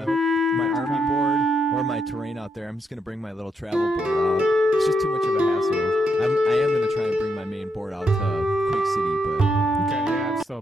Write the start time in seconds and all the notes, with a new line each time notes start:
0.07 E4
0.73 D4
0.80 C4
0.86 D4
3.72 F4
3.99 A4
4.05 G4
4.39 A4
4.72 G4
5.23 G4
5.39 F4
5.56 G4
5.73 A4
6.06 A4
6.13 A4
6.22 A4
6.29 A4
6.37 A4
6.45 A4
6.53 A4
6.61 A4
6.68 A4
6.75 A4
6.82 A4
6.96 A4
7.04 A4
7.12 A4
7.20 A4
8.00 A4
8.07 G4, darbuka dum
8.40 darbuka ka
8.57 darbuka ka
8.73 darbuka tek
9.24 darbuka ka
9.39 D4, darbuka dum
9.90 D4
10.07 E4, darbuka tek
10.24 darbuka ka